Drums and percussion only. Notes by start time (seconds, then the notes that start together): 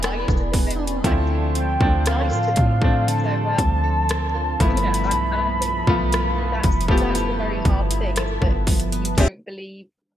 0.03 cross-stick, closed hi-hat
0.28 kick
0.53 kick, closed hi-hat, open hi-hat
0.70 closed hi-hat
0.87 closed hi-hat
1.04 kick, closed hi-hat
1.55 closed hi-hat
1.81 kick
2.06 cross-stick, closed hi-hat
2.56 kick, closed hi-hat
2.82 kick
3.08 closed hi-hat
3.58 kick, closed hi-hat
4.09 cross-stick, closed hi-hat
4.60 kick, closed hi-hat
4.77 closed hi-hat
4.94 closed hi-hat
5.11 closed hi-hat
5.62 closed hi-hat
5.87 kick
6.12 cross-stick, closed hi-hat
6.63 kick, closed hi-hat
6.81 closed hi-hat
6.88 kick
6.98 closed hi-hat
7.15 closed hi-hat
7.65 kick, closed hi-hat
7.91 closed hi-hat
8.16 cross-stick, closed hi-hat
8.42 kick
8.67 kick, closed hi-hat, open hi-hat
8.80 closed hi-hat
8.92 closed hi-hat
9.05 closed hi-hat
9.18 kick, closed hi-hat, crash